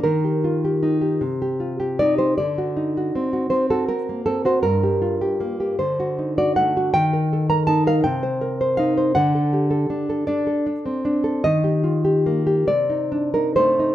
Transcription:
\new Staff \with { instrumentName = "Nylon-string guitar" } { \time 6/8 \key d \phrygian \tempo 4. = 52 << { bes'2~ bes'8 d''16 c''16 | d''4. c''16 a'16 bes'8 a'16 c''16 | bes'4. c''8. d''16 fis''8 | g''8. bes''16 a''16 f''16 g''4 f''8 |
fis''4. d''8 r4 | ees''4. d''8. bes'16 c''8 | } \\ { ees16 g'16 f'16 g'16 ees'16 g'16 c16 g'16 f'16 g'16 ees'16 g'16 | d16 fis'16 ees'16 fis'16 c'16 fis'16 c'16 fis'16 c'16 bes16 c'16 fis'16 | g,16 g'16 f'16 g'16 bes16 g'16 d16 fis'16 ees'16 fis'16 a16 fis'16 | ees16 bes'16 a'16 bes'16 ees'16 bes'16 c16 c''16 bes'16 c''16 ees'16 c''16 |
d16 a'16 g'16 a'16 d'16 a'16 d'16 a'16 d'16 c'16 d'16 a'16 | ees16 g'16 f'16 g'16 bes16 g'16 c16 ees'16 d'16 ees'16 a16 ees'16 | } >> }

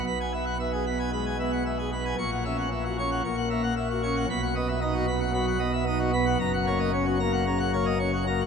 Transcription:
<<
  \new Staff \with { instrumentName = "Pipe organ" } { \time 4/4 \key fis \mixolydian \tempo 4 = 113 b''16 gis''16 e''16 fis''16 e''16 gis'16 b''16 gis''16 b''16 gis''16 e''16 fis''16 e''16 gis'16 b''16 gis''16 | cis'''16 fis''16 e''16 fis''16 e''16 fis'16 cis'''16 fis''16 cis'''16 fis''16 e''16 fis''16 e''16 fis'16 cis'''16 fis''16 | b''16 fis''16 dis''16 e''16 dis''16 fis'16 b''16 fis''16 b''16 fis''16 dis''16 e''16 dis''16 fis'16 b''16 fis''16 | ais''16 fis''16 cis''16 dis''16 cis''16 fis'16 ais''16 fis''16 ais''16 fis''16 cis''16 dis''16 cis''16 fis'16 ais''16 fis''16 | }
  \new Staff \with { instrumentName = "Pipe organ" } { \time 4/4 \key fis \mixolydian << { b,8 b8 r8 b8 gis8 b8 r8 b8 | ais,8 cis'8 r8 cis'8 ais,8 ais8 r8 cis'8 | b,8 b8 dis'8 b8 fis8 b8 dis'8 b8 | fis,8 ais8 cis'8 ais8 cis8 ais8 cis'8 ais8 | } \\ { b,,1 | ais,,2 ais,,2 | b,,1 | fis,,1 | } >> }
>>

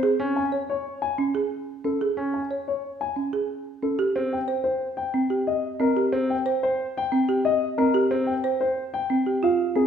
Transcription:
<<
  \new Staff \with { instrumentName = "Grand piano" } { \time 6/4 \key des \lydian \tempo 4 = 182 r4 aes''8 r8 des''8 r8 aes''8 r2 a'8 | r4 aes''8 r8 des''8 r8 aes''8 r2 a'8 | r4 g''8 r8 c''8 r8 g''8 r4 ees''8 r8 bes'8 | r4 g''8 r8 c''8 r8 g''8 r4 ees''8 r8 bes'8 |
r4 g''8 r8 c''8 r8 g''8 r4 f''8 r8 aes'8 | }
  \new Staff \with { instrumentName = "Marimba" } { \time 6/4 \key des \lydian aes'8 r4 des''8 r4. des'8 aes'8 r4 des'8 | aes'8 r4 des''8 r4. des'8 aes'8 r4 des'8 | g'8 r4 c''8 r4. c'8 g'8 r4 c'8 | g'8 r4 c''8 r4. c'8 g'8 r4 c'8 |
g'8 r4 c''8 r4. c'8 g'8 f'8 r8 c'8 | }
  \new Staff \with { instrumentName = "Grand piano" } { \time 6/4 \key des \lydian r8 des'8 r1 r4 | r8 des'8 r1 r4 | r8 c'8 r1 r4 | r8 c'8 r1 r4 |
r8 c'8 r1 r4 | }
>>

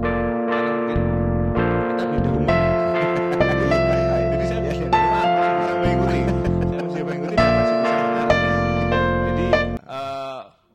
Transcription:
<<
  \new Staff \with { instrumentName = "Grand piano" } { \time 4/4 \key f \major \tempo 4 = 98 r1 | e''4. d''8 e''2 | a''8 f''4. r2 | e''4 r8 d''4 c''4 d''8 | }
  \new Staff \with { instrumentName = "Tine electric piano" } { \time 4/4 \key f \major <bes f' a' d''>8. <bes f' a' d''>4.~ <bes f' a' d''>16 <bes f' a' c''>4. | <f f' a' e''>8. <f f' a' f''>16 r2. | <f f' a' e''>8. <f f' a' f''>2.~ <f f' a' f''>16 | <bes f' a' d''>8. <bes f' a' f''>16 r2. | }
  \new Staff \with { instrumentName = "Fretless electric bass" } { \clef bass \time 4/4 \key f \major f,,8 r4 f,,4 bes,,16 r8. f,,16 d,16 | f,,16 r4 r16 c,2~ c,8~ | c,8 r4 c,4 f,,16 r4 r16 | bes,,16 r4 r16 f,,2~ f,,8 | }
>>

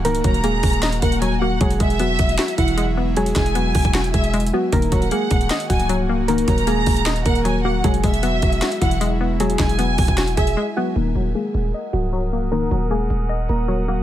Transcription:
<<
  \new Staff \with { instrumentName = "Violin section" } { \time 4/4 \key ees \phrygian \tempo 4 = 154 r8 bes''2 ges''8 aes''8 ges''8 | r8 e''2 fis''8 r4 | r8 gis''2 e''8 r4 | r8 ges''2 aes''8 r4 |
r8 bes''2 ges''8 aes''8 ges''8 | r8 e''2 fis''8 r4 | r8 gis''2 e''8 r4 | r1 |
r1 | }
  \new Staff \with { instrumentName = "Synth keys" } { \time 4/4 \key ees \phrygian <bes bes'>4 <aes aes'>4 r8 <bes bes'>4 <ges ges'>8 | <gis gis'>4 <fis fis'>4 r8 <e e'>4. | <gis gis'>4 <fis fis'>4. <gis gis'>4 <fis fis'>8 | <bes bes'>4 <aes aes'>4 r8 <ges ges'>4. |
<bes bes'>4 <aes aes'>4 r8 <bes bes'>4 <ges ges'>8 | <gis gis'>4 <fis fis'>4 r8 <e e'>4. | <gis gis'>4 <fis fis'>4. <gis gis'>4 <fis fis'>8 | <bes bes'>4 <aes aes'>4 r8 <ges ges'>4. |
<bes bes'>4 <aes aes'>4 r8 <bes bes'>4 <ges ges'>8 | }
  \new Staff \with { instrumentName = "Analog synth pad" } { \time 4/4 \key ees \phrygian <ees bes ges'>1 | <fis gis e'>1~ | <fis gis e'>1 | <ees bes ges'>1~ |
<ees bes ges'>1 | <fis gis e'>1~ | <fis gis e'>1 | <bes' ges'' ees'''>1~ |
<bes' ges'' ees'''>1 | }
  \new Staff \with { instrumentName = "Synth pluck" } { \time 4/4 \key ees \phrygian <ees ges bes ees''>8 ges8 bes4 ees''4 ges8 bes8 | fis8 gis8 b4 fis'4 gis8 b8 | fis8 gis8 b4 fis'4 gis8 b8 | ees8 ges8 bes4 ees''4 ges8 bes8 |
ees8 ges8 bes4 ees''4 ges8 bes8 | fis8 gis8 b4 fis'4 gis8 b8 | fis8 gis8 b4 fis'4 gis8 b8 | ees8 ges8 bes4 ees''4 ges8 bes8 |
ees8 ges8 bes4 ees''4 ges8 bes8 | }
  \new Staff \with { instrumentName = "808-style bass" } { \clef bass \time 4/4 \key ees \phrygian des,,8 ees,,4 ees,,4 ees,,4. | e,,8 e,,4 e,,8 r8 e,,4.~ | e,,8 e,,4 e,,16 e,,8. e,,4 r8 | ees,,8 ees,,8 r8 ees,,8 r8 des,,4.~ |
des,,8 ees,,4 ees,,4 ees,,4. | e,,8 e,,4 e,,8 r8 e,,4.~ | e,,8 e,,4 e,,16 e,,8. e,,8 r4 | ees,,8 ees,,8 r8 ees,,8 r8 des,,4.~ |
des,,8 ees,,4 ees,,4 ees,,4. | }
  \new DrumStaff \with { instrumentName = "Drums" } \drummode { \time 4/4 hh16 hh16 <hh bd>16 hh16 hh8 <hho bd>16 hh16 <hh sn>16 hh16 <hh bd>16 hh16 hh4 | <hh bd>16 hh16 <hh bd>16 hh16 hh8 <hh bd>16 hh16 <hh sn>16 hh16 <hh bd>16 hh16 hh4 | hh16 hh16 <hh bd sn>16 hh16 hh8 <hho bd>16 <hh bd>16 <hh sn>16 hh16 <hh bd>16 hh16 \tuplet 3/2 { hh16 hh16 hh16 r16 r16 r16 } | <hh bd>16 hh16 <hh bd>16 hh16 hh8 <hh bd>16 hh16 <hh sn>16 hh16 <hh bd>16 hh16 hh4 |
hh16 hh16 <hh bd>16 hh16 hh8 <hho bd>16 hh16 <hh sn>16 hh16 <hh bd>16 hh16 hh4 | <hh bd>16 hh16 <hh bd>16 hh16 hh8 <hh bd>16 hh16 <hh sn>16 hh16 <hh bd>16 hh16 hh4 | hh16 hh16 <hh bd sn>16 hh16 hh8 <hho bd>16 <hh bd>16 <hh sn>16 hh16 <hh bd>16 hh16 r4 | r4 r4 r4 r4 |
r4 r4 r4 r4 | }
>>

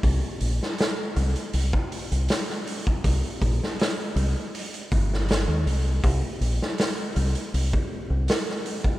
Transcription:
<<
  \new Staff \with { instrumentName = "Fingered electric bass" } { \clef bass \time 4/4 \key c \minor \tempo 4 = 80 c,16 r16 bes,,16 r8. c,16 r16 c,16 r8 c,16 r4 | c,16 r16 bes,,16 r8. c,16 r8. g,,8. ees,16 c,8 | c,16 r16 bes,,16 r8. c,16 r16 c,16 r8 c,16 r4 | }
  \new DrumStaff \with { instrumentName = "Drums" } \drummode { \time 4/4 <hho bd>8 hho16 sn16 <hho sn>8 hho16 hh16 hho16 bd16 hho16 hh16 <hho sn>16 sn16 hho16 bd16 | <hho bd>8 <hho bd>16 sn16 <hho sn>8 hho8 hho16 hh16 <hho bd>16 sn16 <hho sn>8 hho8 | <hho bd>8 hho16 sn16 <hho sn>8 hho16 hh16 hho16 bd8. <hho sn>16 sn16 hho16 bd16 | }
>>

